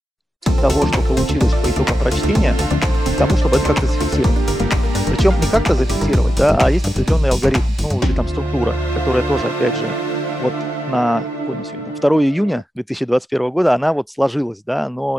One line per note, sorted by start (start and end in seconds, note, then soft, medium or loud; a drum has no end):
0.46 0.54 D2 loud
0.46 6.18 D3 medium
0.46 0.79 D3 loud
0.46 4.20 D3 medium
0.46 0.79 F3 medium
0.46 4.20 A3 medium
0.46 0.79 C4 loud
0.46 4.20 C4 medium
0.46 0.52 C4 medium
0.46 6.18 D4 medium
0.46 5.00 D4 medium
0.46 6.09 F4 medium
0.46 1.31 F4 medium
0.46 1.31 A4 loud
0.46 4.20 E5 medium
0.46 kick loud
0.46 closed hi-hat medium
0.46 ride medium
0.58 0.66 C4 medium
0.58 closed hi-hat soft
0.70 0.77 D2 loud
0.70 0.78 A4 loud
0.70 closed hi-hat medium
0.70 open hi-hat loud
0.82 0.89 D2 medium
0.82 0.91 D3 medium
0.82 0.91 F3 medium
0.82 0.91 C4 medium
0.82 0.85 D5 medium
0.82 snare soft
0.82 closed hi-hat medium
0.87 4.24 A4 medium
0.93 1.01 D2 loud
0.93 1.02 C5 loud
0.93 kick loud
0.93 snare loud
0.93 clap loud
0.93 closed hi-hat medium
0.93 open hi-hat medium
0.93 ride medium
1.05 1.13 A4 medium
1.05 snare medium
1.17 1.25 D1 loud
1.17 1.22 C4 loud
1.17 closed hi-hat medium
1.17 open hi-hat medium
1.29 1.36 D2 medium
1.29 1.32 A4 medium
1.29 closed hi-hat medium
1.41 1.48 A1 loud
1.41 1.49 D4 loud
1.41 2.02 F4 medium
1.41 2.02 A4 loud
1.41 kick loud
1.41 closed hi-hat medium
1.41 ride medium
1.53 1.58 D5 loud
1.53 snare soft
1.64 1.72 D2 medium
1.64 1.72 A4 loud
1.64 closed hi-hat medium
1.64 open hi-hat loud
1.76 1.84 D2 medium
1.76 1.79 D5 medium
1.76 closed hi-hat medium
1.88 1.95 D2 loud
1.88 1.96 C5 loud
1.88 kick loud
1.88 snare loud
1.88 clap loud
1.88 closed hi-hat medium
1.88 ride medium
2.00 2.05 D4 medium
2.00 snare soft
2.11 2.19 D2 loud
2.11 2.73 F4 medium
2.11 2.20 F4 loud
2.11 2.73 A4 loud
2.11 closed hi-hat medium
2.11 open hi-hat medium
2.23 2.31 D2 medium
2.23 2.27 A4 medium
2.23 snare soft
2.23 closed hi-hat medium
2.35 2.43 D2 loud
2.35 2.68 D3 loud
2.35 2.68 F3 medium
2.35 2.41 C4 medium
2.35 2.68 C4 loud
2.35 kick loud
2.35 closed hi-hat medium
2.35 ride medium
2.47 2.55 C4 medium
2.59 2.66 D2 medium
2.59 2.67 A4 loud
2.59 closed hi-hat medium
2.59 open hi-hat loud
2.71 2.78 D2 medium
2.71 2.80 D3 medium
2.71 2.80 F3 medium
2.71 2.80 C4 medium
2.71 2.74 D5 medium
2.71 closed hi-hat medium
2.82 2.90 D2 loud
2.82 4.15 A4 medium
2.82 2.91 C5 loud
2.82 4.15 C5 loud
2.82 kick loud
2.82 snare loud
2.82 clap loud
2.82 closed hi-hat medium
2.82 ride medium
2.94 3.02 A4 medium
2.94 closed hi-hat soft
3.06 3.13 D1 loud
3.06 3.11 C4 loud
3.06 closed hi-hat medium
3.06 open hi-hat loud
3.18 3.25 D2 medium
3.18 3.21 A4 medium
3.18 closed hi-hat medium
3.30 3.37 A1 loud
3.30 3.38 D4 loud
3.30 kick loud
3.30 closed hi-hat medium
3.30 ride medium
3.42 3.47 D5 loud
3.53 3.61 D2 medium
3.53 3.61 A4 loud
3.53 closed hi-hat medium
3.53 open hi-hat loud
3.65 3.72 D2 medium
3.65 3.68 D5 medium
3.65 clap soft
3.65 closed hi-hat medium
3.65 closed hi-hat soft
3.77 3.84 D2 loud
3.77 3.85 C5 loud
3.77 kick loud
3.77 snare loud
3.77 clap loud
3.77 closed hi-hat medium
3.77 ride medium
3.89 3.94 D4 medium
4.00 4.08 D2 loud
4.00 4.09 F4 loud
4.00 closed hi-hat medium
4.00 open hi-hat loud
4.12 4.20 D2 medium
4.12 4.16 A4 medium
4.12 closed hi-hat medium
4.24 4.32 G1 loud
4.24 4.57 F3 loud
4.24 4.57 G3 medium
4.24 6.11 G3 medium
4.24 4.57 A#3 loud
4.24 5.09 A#3 medium
4.24 6.11 D4 medium
4.24 4.30 D4 medium
4.24 6.13 G4 medium
4.24 5.09 G4 loud
4.24 6.11 A4 medium
4.24 6.11 A#4 medium
4.24 kick loud
4.24 closed hi-hat medium
4.24 ride medium
4.34 4.44 D4 medium
4.34 6.13 D5 medium
4.34 closed hi-hat soft
4.48 4.55 G1 loud
4.48 4.56 A#4 loud
4.48 closed hi-hat medium
4.48 open hi-hat loud
4.60 4.67 G1 medium
4.60 4.69 F3 medium
4.60 4.69 G3 medium
4.60 4.69 A#3 medium
4.60 4.63 F5 medium
4.60 snare soft
4.60 closed hi-hat medium
4.71 4.79 G1 loud
4.71 4.80 D5 loud
4.71 kick loud
4.71 snare loud
4.71 clap loud
4.71 closed hi-hat medium
4.71 open hi-hat medium
4.71 ride medium
4.83 4.91 A#4 medium
4.83 snare medium
4.95 5.02 G2 loud
4.95 5.00 D4 loud
4.95 closed hi-hat medium
4.95 open hi-hat loud
5.07 5.14 G1 medium
5.07 5.10 A#4 medium
5.07 closed hi-hat medium
5.19 5.26 D2 loud
5.19 5.80 A#3 medium
5.19 5.27 F4 loud
5.19 5.80 G4 loud
5.19 kick loud
5.19 closed hi-hat medium
5.19 ride medium
5.30 5.36 F5 loud
5.30 snare soft
5.42 5.50 G1 medium
5.42 5.50 A#4 loud
5.42 closed hi-hat medium
5.42 open hi-hat loud
5.54 5.61 G1 medium
5.54 5.57 F5 medium
5.54 closed hi-hat medium
5.66 5.73 G1 loud
5.66 5.74 D5 loud
5.66 kick loud
5.66 snare loud
5.66 clap loud
5.66 closed hi-hat medium
5.66 ride medium
5.78 5.83 F4 medium
5.78 snare soft
5.89 5.97 G1 loud
5.89 6.13 G3 medium
5.89 6.13 E4 loud
5.89 5.98 G4 loud
5.89 closed hi-hat medium
5.89 open hi-hat loud
6.01 6.09 G1 medium
6.01 6.04 A#4 medium
6.01 snare soft
6.01 closed hi-hat medium
6.13 6.21 G1 loud
6.13 kick loud
6.13 closed hi-hat medium
6.13 ride medium
6.37 6.44 G1 medium
6.37 closed hi-hat medium
6.37 open hi-hat loud
6.49 6.56 G1 medium
6.49 closed hi-hat medium
6.60 6.68 G1 loud
6.60 kick loud
6.60 snare loud
6.60 clap loud
6.60 closed hi-hat medium
6.60 ride medium
6.72 closed hi-hat soft
6.84 6.91 G2 loud
6.84 closed hi-hat medium
6.84 open hi-hat loud
6.96 7.03 G1 medium
6.96 closed hi-hat medium
7.07 7.15 D2 loud
7.07 kick loud
7.07 closed hi-hat medium
7.07 ride medium
7.31 7.39 G1 medium
7.31 closed hi-hat medium
7.31 open hi-hat loud
7.43 7.50 G1 medium
7.43 clap soft
7.43 closed hi-hat soft
7.43 closed hi-hat medium
7.55 7.62 G1 loud
7.55 kick loud
7.55 snare loud
7.55 clap loud
7.55 closed hi-hat medium
7.55 ride medium
7.78 7.86 G1 loud
7.78 closed hi-hat medium
7.78 open hi-hat loud
7.90 7.98 G2 medium
7.90 closed hi-hat medium
8.02 9.40 D2 loud
8.02 11.91 D3 medium
8.02 11.91 F3 medium
8.02 8.24 C4 medium
8.02 11.91 C4 loud
8.02 11.91 D4 medium
8.02 11.90 F4 loud
8.02 11.91 F4 medium
8.02 11.91 C5 medium
8.02 11.91 E5 medium
8.02 kick loud
8.02 snare loud
8.09 11.98 A4 medium
8.16 12.05 E5 medium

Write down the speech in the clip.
того, что получилось по итогам прочтения, к тому, чтобы это как-то зафиксировать. Причем не как-то зафиксировать, да, а есть определенный алгоритм, ну или там структура, которая тоже, опять же, вот на какой на сегодня, там, 2 июня 2021 года она вот сложилась, да, но